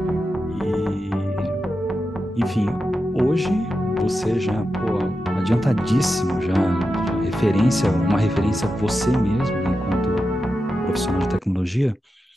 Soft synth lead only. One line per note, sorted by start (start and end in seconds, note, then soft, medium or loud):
0.00 0.50 F#4 loud
0.60 0.93 A4 loud
1.12 1.65 D5 medium
1.64 2.31 A4 loud
2.41 3.09 F#4 loud
3.19 4.64 F#4 loud
4.74 5.06 F#4 loud
5.26 5.58 A4 medium
5.78 6.45 F#4 loud
6.55 7.22 E4 loud
7.33 8.78 C#4 loud
8.88 9.20 A4 loud
9.40 9.72 C#5 loud
9.91 10.59 A4 loud
10.69 11.36 G#4 loud